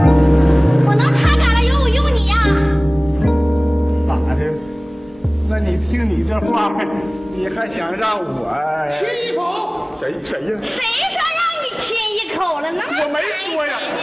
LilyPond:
<<
  \new Staff \with { instrumentName = "Synth keys" } { \time 4/4 \key d \phrygian \tempo 4 = 75 <ees c' d' bes'>2. <d ees c' d' g'>4 | <aes ces' d' bes'>1 | <g d' ees' bes'>2.~ <g d' ees' bes'>8 <f c' d' a'>8~ | <f c' d' a'>2.~ <f c' d' a'>8 r8 | }
  \new Staff \with { instrumentName = "808-style bass" } { \clef bass \time 4/4 \key d \phrygian c,8. c8. c,2~ c,8 | d,4. r4 d,4. | r1 | r1 | }
>>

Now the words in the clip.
我能他嘎了油，我用你呀？咋的？那你听你这话，你还想让我亲一口？谁谁呀？谁说让你亲一口了？呢我没说呀